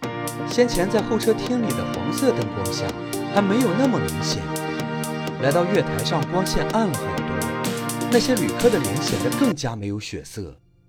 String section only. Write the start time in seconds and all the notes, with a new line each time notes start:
0.04 D3 A#3 F4 A#4
1.94 G4
3.85 D#3
7.65 D3 A#3 F4 A#4